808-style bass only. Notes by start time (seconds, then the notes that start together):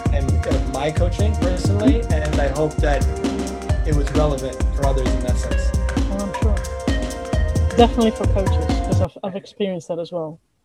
0.06 D#2
0.28 D#2
0.96 F#2
1.19 D#2
1.65 F#2
1.87 C2
2.10 C2
2.78 G1
3.01 C2
3.69 G1
3.92 G1
4.60 A#1
4.83 G1
5.29 A#1
5.51 A#1
5.74 A#1
6.42 C#2
7.33 D#2
7.56 D#2
8.24 F#2
8.46 D#2
8.92 F#2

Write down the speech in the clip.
and of my coaching personally. And I hope that it was relevant for others in that sense. Oh, I'm sure. Definitely for coaches, because I've, I've experienced that as well.